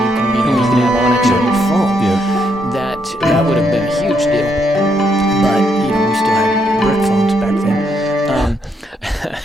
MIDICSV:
0, 0, Header, 1, 6, 480
1, 0, Start_track
1, 0, Tempo, 875912
1, 1768, Time_signature, 4, 2, 24, 8
1, 2252, Tempo, 894188
1, 4584, End_track
2, 0, Start_track
2, 0, Title_t, "Dizi"
2, 0, Program_c, 0, 73
2, 0, Note_on_c, 0, 79, 84
2, 91, Note_on_c, 0, 86, 88
2, 99, Note_off_c, 0, 79, 0
2, 330, Note_on_c, 0, 83, 93
2, 338, Note_off_c, 0, 86, 0
2, 805, Note_on_c, 0, 79, 83
2, 813, Note_off_c, 0, 83, 0
2, 1526, Note_off_c, 0, 79, 0
2, 1761, Note_on_c, 0, 76, 81
2, 1877, Note_off_c, 0, 76, 0
2, 1884, Note_on_c, 0, 74, 77
2, 2188, Note_off_c, 0, 74, 0
2, 2212, Note_on_c, 0, 76, 54
2, 2244, Note_on_c, 0, 74, 81
2, 2253, Note_off_c, 0, 76, 0
2, 2595, Note_on_c, 0, 79, 89
2, 2603, Note_off_c, 0, 74, 0
2, 3210, Note_off_c, 0, 79, 0
2, 3217, Note_on_c, 0, 81, 86
2, 3703, Note_on_c, 0, 79, 79
2, 3711, Note_off_c, 0, 81, 0
2, 4031, Note_off_c, 0, 79, 0
2, 4031, Note_on_c, 0, 79, 54
2, 4039, Note_on_c, 0, 69, 31
2, 4042, Note_off_c, 0, 79, 0
2, 4056, Note_on_c, 0, 76, 70
2, 4064, Note_off_c, 0, 69, 0
2, 4067, Note_off_c, 0, 76, 0
2, 4078, Note_on_c, 0, 62, 35
2, 4091, Note_off_c, 0, 62, 0
2, 4095, Note_on_c, 0, 64, 40
2, 4113, Note_off_c, 0, 64, 0
2, 4116, Note_on_c, 0, 67, 43
2, 4127, Note_off_c, 0, 67, 0
2, 4128, Note_on_c, 0, 69, 44
2, 4147, Note_off_c, 0, 69, 0
2, 4150, Note_on_c, 0, 71, 48
2, 4170, Note_on_c, 0, 74, 78
2, 4178, Note_off_c, 0, 71, 0
2, 4486, Note_off_c, 0, 74, 0
2, 4489, Note_on_c, 0, 76, 53
2, 4533, Note_on_c, 0, 74, 73
2, 4541, Note_off_c, 0, 76, 0
2, 4584, Note_off_c, 0, 74, 0
2, 4584, End_track
3, 0, Start_track
3, 0, Title_t, "Hammered dulcimer"
3, 0, Program_c, 1, 15
3, 0, Note_on_c, 1, 67, 66
3, 0, Note_on_c, 1, 69, 80
3, 0, Note_on_c, 1, 71, 78
3, 91, Note_on_c, 1, 74, 74
3, 325, Note_off_c, 1, 71, 0
3, 327, Note_on_c, 1, 71, 70
3, 798, Note_off_c, 1, 67, 0
3, 800, Note_on_c, 1, 67, 71
3, 1245, Note_off_c, 1, 69, 0
3, 1248, Note_on_c, 1, 69, 44
3, 1285, Note_off_c, 1, 67, 0
3, 1287, Note_on_c, 1, 67, 59
3, 1439, Note_off_c, 1, 74, 0
3, 1767, Note_on_c, 1, 64, 72
3, 1820, Note_off_c, 1, 71, 0
3, 1889, Note_on_c, 1, 62, 55
3, 1921, Note_off_c, 1, 62, 0
3, 1923, Note_on_c, 1, 62, 46
3, 1963, Note_off_c, 1, 62, 0
3, 1965, Note_on_c, 1, 62, 46
3, 2000, Note_off_c, 1, 62, 0
3, 2003, Note_on_c, 1, 62, 43
3, 2039, Note_off_c, 1, 62, 0
3, 2041, Note_on_c, 1, 62, 49
3, 2080, Note_off_c, 1, 62, 0
3, 2082, Note_on_c, 1, 62, 43
3, 2122, Note_off_c, 1, 62, 0
3, 2124, Note_on_c, 1, 62, 49
3, 2171, Note_off_c, 1, 62, 0
3, 2173, Note_on_c, 1, 62, 46
3, 2237, Note_off_c, 1, 62, 0
3, 2239, Note_on_c, 1, 62, 64
3, 2606, Note_off_c, 1, 67, 0
3, 2608, Note_on_c, 1, 67, 70
3, 2838, Note_off_c, 1, 69, 0
3, 3207, Note_on_c, 1, 69, 66
3, 3255, Note_off_c, 1, 69, 0
3, 3257, Note_on_c, 1, 69, 45
3, 3295, Note_off_c, 1, 69, 0
3, 3297, Note_on_c, 1, 69, 48
3, 3334, Note_off_c, 1, 69, 0
3, 3336, Note_on_c, 1, 69, 44
3, 3377, Note_off_c, 1, 69, 0
3, 3379, Note_on_c, 1, 69, 41
3, 3421, Note_off_c, 1, 69, 0
3, 3424, Note_on_c, 1, 69, 38
3, 3453, Note_off_c, 1, 69, 0
3, 3455, Note_on_c, 1, 69, 46
3, 3501, Note_off_c, 1, 69, 0
3, 3503, Note_on_c, 1, 69, 42
3, 3539, Note_off_c, 1, 69, 0
3, 3541, Note_on_c, 1, 69, 47
3, 3580, Note_off_c, 1, 69, 0
3, 3582, Note_on_c, 1, 69, 39
3, 3615, Note_off_c, 1, 69, 0
3, 3617, Note_on_c, 1, 69, 52
3, 3643, Note_off_c, 1, 64, 0
3, 3686, Note_off_c, 1, 67, 0
3, 3689, Note_on_c, 1, 67, 67
3, 4159, Note_off_c, 1, 62, 0
3, 4161, Note_on_c, 1, 62, 61
3, 4528, Note_off_c, 1, 62, 0
3, 4530, Note_on_c, 1, 62, 73
3, 4584, Note_off_c, 1, 62, 0
3, 4584, Note_off_c, 1, 67, 0
3, 4584, Note_off_c, 1, 69, 0
3, 4584, End_track
4, 0, Start_track
4, 0, Title_t, "Guzheng"
4, 0, Program_c, 2, 107
4, 0, Note_on_c, 2, 47, 61
4, 0, Note_on_c, 2, 59, 46
4, 0, Note_on_c, 2, 62, 40
4, 0, Note_on_c, 2, 67, 47
4, 91, Note_off_c, 2, 59, 0
4, 207, Note_off_c, 2, 62, 0
4, 307, Note_off_c, 2, 47, 0
4, 314, Note_on_c, 2, 47, 65
4, 325, Note_off_c, 2, 67, 0
4, 1755, Note_on_c, 2, 52, 56
4, 1761, Note_off_c, 2, 47, 0
4, 2595, Note_on_c, 2, 55, 57
4, 2724, Note_on_c, 2, 62, 43
4, 2843, Note_on_c, 2, 67, 44
4, 2968, Note_on_c, 2, 69, 41
4, 3092, Note_on_c, 2, 74, 37
4, 3209, Note_off_c, 2, 52, 0
4, 3681, Note_off_c, 2, 55, 0
4, 3688, Note_on_c, 2, 55, 47
4, 3702, Note_off_c, 2, 62, 0
4, 3820, Note_off_c, 2, 67, 0
4, 3940, Note_off_c, 2, 69, 0
4, 4058, Note_off_c, 2, 74, 0
4, 4584, Note_off_c, 2, 55, 0
4, 4584, End_track
5, 0, Start_track
5, 0, Title_t, "Cello"
5, 0, Program_c, 3, 42
5, 0, Note_on_c, 3, 57, 79
5, 306, Note_off_c, 3, 57, 0
5, 333, Note_on_c, 3, 59, 99
5, 819, Note_on_c, 3, 55, 75
5, 827, Note_off_c, 3, 59, 0
5, 1533, Note_off_c, 3, 55, 0
5, 1781, Note_on_c, 3, 52, 62
5, 1887, Note_off_c, 3, 52, 0
5, 1903, Note_on_c, 3, 50, 62
5, 2236, Note_off_c, 3, 50, 0
5, 2263, Note_on_c, 3, 50, 77
5, 2619, Note_on_c, 3, 55, 76
5, 2627, Note_off_c, 3, 50, 0
5, 3208, Note_off_c, 3, 55, 0
5, 3212, Note_on_c, 3, 57, 77
5, 3704, Note_on_c, 3, 55, 68
5, 3712, Note_off_c, 3, 57, 0
5, 4179, Note_on_c, 3, 50, 75
5, 4187, Note_off_c, 3, 55, 0
5, 4584, Note_off_c, 3, 50, 0
5, 4584, End_track
6, 0, Start_track
6, 0, Title_t, "Drums"
6, 810, Note_on_c, 9, 76, 42
6, 865, Note_off_c, 9, 76, 0
6, 1293, Note_on_c, 9, 77, 44
6, 1348, Note_off_c, 9, 77, 0
6, 1769, Note_on_c, 9, 76, 64
6, 1824, Note_off_c, 9, 76, 0
6, 2251, Note_on_c, 9, 76, 42
6, 2305, Note_off_c, 9, 76, 0
6, 2729, Note_on_c, 9, 76, 46
6, 2782, Note_off_c, 9, 76, 0
6, 3707, Note_on_c, 9, 76, 58
6, 3760, Note_off_c, 9, 76, 0
6, 4181, Note_on_c, 9, 77, 43
6, 4235, Note_off_c, 9, 77, 0
6, 4584, End_track
0, 0, End_of_file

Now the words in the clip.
You can you know you can Mhm. have onX Yeah. on your phone. Yeah. That that would have been a huge deal. But you know, we still had brick phones back then, um,